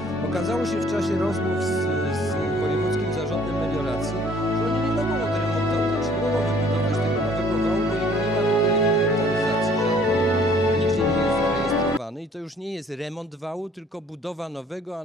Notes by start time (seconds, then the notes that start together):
Already playing: F#1 F#2 A3 F#4 A4 C#5 C#6
0.06 D4 D5 F#5
0.29 B3 E4 C#5 E5 C#6
0.34 E5
0.58 F#5
0.80 A3 A4
1.30 C#3 F#4 A4 C#5 F#5
1.57 A3
1.83 C#5
2.05 G#4 F#5 G#5
2.29 G#1 G#2 C#4 F#4 G#4 B4 C#5 F#5 C#6
2.57 F#5
2.81 B3 A4
3.06 F#4
3.29 A1 A2 A3 C#4 F#4 A4 C#5 E5 F#5
3.56 A3
3.80 C#5
4.02 D4 D5 E5
4.24 E4 E5
4.28 C#4 E4 C#6
4.78 A4
4.97 F#4 F#5
5.02 E4
5.23 G#1 G#2 B3 E4 G#4 B4 E5
5.49 B3
5.95 D4 B4 D5
6.20 B3 B4 E5 E6
6.46 E5
6.69 B4 D5
6.92 E4 F#4 F#5
7.16 A1 A2 A3 C#4 E4 F#4 C#5 E5
7.43 C#4
7.67 E5
7.89 F#4 C#5 F#5
8.11 G#4 B4 G#5 E6
8.39 E5
8.61 C#5
8.86 E4
9.06 E3 A4 F#5 A5
9.10 C#4
9.32 C#4
9.57 E5
9.78 B4 C#5 B5
10.03 F#1 F#2 B3 A4 E5 A5 E6
10.26 E5
10.51 A3 C#5
10.75 E4
10.98 E1 E2 G3 B3 C#4 E4 C#5 E5 G5
11.23 B3
11.47 E5
11.69 D4 D5 G5
11.93 C#4 E4 E5 E6